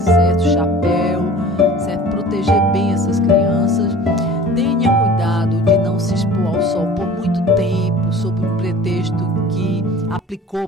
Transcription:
\new Staff \with { instrumentName = "Nylon-string guitar" } { \time 3/4 \key d \minor \tempo 4 = 72 << { <a' f''>4 <f' c''>4 <f' d''>4 | <bes' g''>4 <g' d''>4 <g' e''>4 | <cis'' g''>4 <g' d''>8 <g' e''>8 <f' d''>4 | <a' d''>4 <e' cis''>4 r4 | } \\ { f,16 a16 d'16 a16 d16 a16 g16 a16 d16 c16 a16 d16 | g,16 bes16 e'16 bes16 e16 bes16 a16 bes16 e16 d16 bes16 e16 | a,16 a16 e'16 a16 e16 a16 g16 a16 d16 f16 a16 f16 | a,16 e16 a16 e16 a16 e16 d16 e16 a16 g16 a16 e16 | } >> }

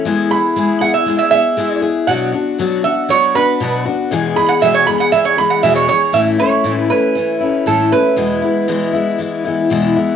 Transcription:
<<
  \new Staff \with { instrumentName = "Resonator guitar played with a steel bar" } { \time 4/4 \key a \major \tempo 4 = 118 r8 b''4 fis''16 e''8 e''16 e''4 r8 | fis''4. e''8 cis''8 b'4 r8 | r8 b''16 fis''16 e''16 cis''16 b''16 fis''16 e''16 cis''16 b''16 fis''16 e''16 cis''16 cis''8 | e''8 cis''4 b'4. a'8 b'8~ |
b'2.~ b'8 r8 | }
  \new Staff \with { instrumentName = "Steel-string acoustic guitar" } { \time 4/4 \key a \major <gis b e' gis'>8 <b e' gis'>8 <gis b e' gis'>8 <b e' gis'>8 <gis b e' gis'>8 <b e' gis'>8 <gis b e' gis'>8 <b e' gis'>8 | <b, fis b d' fis'>8 <b d' fis'>8 <b, fis b d' fis'>8 <b d' fis'>8 <fis b d' fis'>8 <b d' fis'>8 <b, fis b d' fis'>8 <b d' fis'>8 | <e, b, e gis b gis'>8 <e gis b gis'>8 <e, b, e gis b gis'>8 <e gis b gis'>8 <e gis b gis'>8 <e gis b gis'>8 <e, b, e gis b gis'>8 <e gis b gis'>8 | <a, e a cis' e'>8 <a cis' e'>8 <a, e a cis' e'>8 <a cis' e'>8 <e a cis' e'>8 <a cis' e'>8 <a, e a cis' e'>8 <a cis' e'>8 |
<e, b, e gis b e'>8 <e gis b e'>8 <e, b, e gis b e'>8 <e gis b e'>8 <e gis b e'>8 <e gis b e'>8 <e, b, e gis b e'>8 <e gis b e'>8 | }
>>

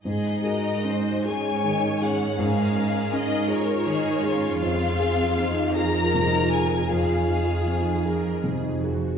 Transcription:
<<
  \new Staff \with { instrumentName = "Violin section" } { \time 6/8 \key aes \mixolydian \tempo 4. = 52 ees''4. aes''4 ges''8 | f''4 ees''8 des''4. | f''4. bes''4 aes''8 | f''4. r4. | }
  \new Staff \with { instrumentName = "Violin section" } { \time 6/8 \key aes \mixolydian aes'8 bes'8 c''8 des''4. | aes'4. bes'8 aes'8 f'8~ | f'4. bes'4. | aes'2~ aes'16 r8. | }
  \new Staff \with { instrumentName = "Viola section" } { \time 6/8 \key aes \mixolydian << { aes'8 ges'8 ges'8 aes'4. | bes'2. | aes'2. | aes'4. bes'8 aes'8 ges'8 | } \\ { ees'4. des'4.~ | des'4. f'8 ees'8 des'8 | c'4. f'4. | f'4. r4. | } >> }
  \new Staff \with { instrumentName = "Harp" } { \time 6/8 \key aes \mixolydian aes,8 aes'8 ees'8 aes'8 ees'8 des'8 | aes,8 aes'8 ees'8 aes'8 ees'8 des'8 | f,8 aes'8 ees'8 aes'8 ees'8 c'8 | f,8 aes'8 ees'8 aes'8 ees'8 c'8 | }
  \new Staff \with { instrumentName = "Felt piano" } { \time 6/8 \key aes \mixolydian aes,8 aes'8 des'8 aes'8 ees8 aes'8 | aes,8 ees'8 des'8 aes'8 ees8 aes'8 | f,8 aes'8 c'8 aes'8 c8 aes'8 | f,8 ees'8 c'8 aes'8 c8 aes'8 | }
  \new Staff \with { instrumentName = "Cello section" } { \clef bass \time 6/8 \key aes \mixolydian aes,2.~ | aes,2. | f,2.~ | f,2~ f,8. r16 | }
>>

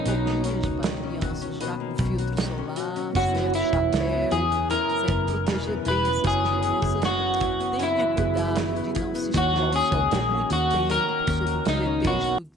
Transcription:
<<
  \new Staff \with { instrumentName = "Clean electric guitar" } { \time 4/4 \key fis \mixolydian \tempo 4 = 78 dis'8 r2. r8 | fis'8 e'4 gis'8 ais'4. b'8 | gis'4 fis'4 e'4. r8 | fis'8 gis'4 fis'8 ais'4 dis'8 fis'8 | }
  \new Staff \with { instrumentName = "Reed electric piano" } { \time 4/4 \key fis \mixolydian <b dis' ais' cis''>2.~ <b dis' ais' cis''>8 r8 | <b e' fis' cis''>1 | <b e' fis' cis''>2~ <b e' fis' cis''>8 <b e' fis' gis'>4. | <ais dis' fis' cis''>2.~ <ais dis' fis' cis''>8 <b dis' ais' cis''>8 | }
  \new Staff \with { instrumentName = "Nylon-string guitar" } { \time 4/4 \key fis \mixolydian <b, cis' fis'>16 ais16 cis'16 fis'16 dis16 cis'16 fis'16 cis'16 <b, fis'>16 ais16 cis'16 fis'16 dis16 cis'16 fis'16 cis'16 | <fis, e'>16 e16 b16 e'16 cis16 b16 e'16 b16 <fis, e'>16 e16 b16 e'16 cis16 b16 e'16 b16 | <fis, e'>16 e16 b16 e'16 cis16 b16 e'16 b16 <fis, e'>16 e16 b16 e'16 cis16 b16 e'16 b16 | <dis fis'>16 ais16 cis'16 fis'16 ais16 cis'16 fis'16 cis'16 <dis fis'>16 ais16 cis'16 fis'16 ais16 cis'16 b,16 cis'16 | }
  \new Staff \with { instrumentName = "Fingered electric bass" } { \clef bass \time 4/4 \key fis \mixolydian b,,8. cis,4. r16 b,,4 r8 | fis,,8. e,,16 cis,8 e,8. r16 fis,,8 e,,8 e,,8 | fis,,8. fis,,4. r16 fis,,4 r8 | dis,8. cis,16 ais,,8 dis,8. r16 dis,8 cis,8 b,,8 | }
  \new DrumStaff \with { instrumentName = "Drums" } \drummode { \time 4/4 hh16 sn16 hh16 <hh bd>16 <hh sn>8 <hh bd>16 hh16 hh8 <hh bd>16 hh16 <hh sn>8 hh16 hh16 | <hh bd>16 <hh sn>16 hh16 <hh bd>16 <hh sn>8 hh16 hh16 hh16 hh16 <hh bd>16 hh16 <hh sn>8 hh16 hh16 | <hh bd>16 sn16 hh16 <hh bd>16 <hh sn>8 <hh bd>16 hh16 hh8 <hh bd>16 hh16 <hh sn>16 hh16 <hh bd>16 hh16 | <hh bd>16 sn16 hh16 <hh bd>16 <hh sn>8 hh16 hh16 hh8 <hh bd>16 hh16 <hh sn>8 <hh bd>16 hh16 | }
>>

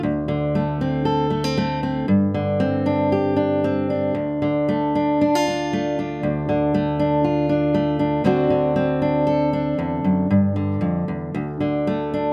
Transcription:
\new Staff \with { instrumentName = "Steel-string acoustic guitar" } { \time 4/4 \key d \minor \tempo 4 = 117 << { r4 a8 c'8 a'8 a16 c'16 a8 c'8 | r4 c'8 d'8 g'8 d'8 c'8 d'8 | r4 a8 d'8 d'16 f'16 d'8 a8 d'8 | r4 a8 d'8 f'8 d'8 a8 d'8 |
<d c' d' fis'>4 c'8 d'8 a'8 d'4. | r2. a8 d'8 | } \\ { <d, d>8 d2.~ d8 | g,8 d2.~ d8 | d,8 d2.~ d8 | d,8 d2.~ d8 |
d,8 d2~ d8 e,8 fis,8 | g,8 d8 f,8 e,8 d,8 d4. | } >> }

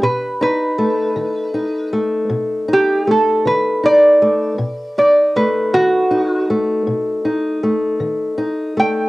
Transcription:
<<
  \new Staff \with { instrumentName = "Resonator guitar played with a steel bar" } { \time 12/8 \key b \dorian \tempo 4. = 53 b'8 b'2 r4 g'8 a'8 b'8 d''4~ | d''8 d''8 b'8 fis'4 r2. g''8 | }
  \new Staff \with { instrumentName = "Steel-string acoustic guitar" } { \time 12/8 \key b \dorian << { r8 dis'8 a4 dis'8 a4 dis'8 a4 dis'8 a8 | r8 dis'8 a4 dis'8 a4 dis'8 a4 dis'8 a8 | } \\ { b,4 r8 dis4 r8 b,4 r8 dis4 r8 | b,4 r8 dis4 r8 b,4 r8 dis4 r8 | } >> }
>>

